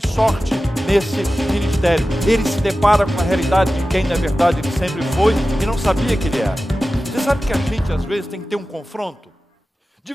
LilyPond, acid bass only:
\new Staff \with { instrumentName = "Acid bass" } { \clef bass \time 4/4 \key f \dorian \tempo 4 = 124 f,16 aes,16 f,16 ees,16 c16 bes,16 ees,16 f16 f,16 bes,16 f,16 ees,16 f,16 aes,16 f,16 ees,16 | c16 bes,16 ees,16 f16 f,16 bes,16 f,16 ees,16 f,16 aes,16 f,16 ees,16 c16 bes,16 ees,16 f16 | g,16 c16 g,16 f,16 g,16 bes,16 g,16 f,16 d16 c16 f,16 g16 g,16 c16 g,16 f,16 | g,16 bes,16 g,16 f,16 d16 c16 f,16 g16 g,16 c16 g,16 g16 g,16 g,,16 g,16 bes16 |
f,8 r2. r8 | }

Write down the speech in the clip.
sorte nesse ministério. Ele se depara com a realidade de quem, na verdade, ele sempre foi e não sabia que ele era. Você sabe que a gente, às vezes, tem que ter um confronto? De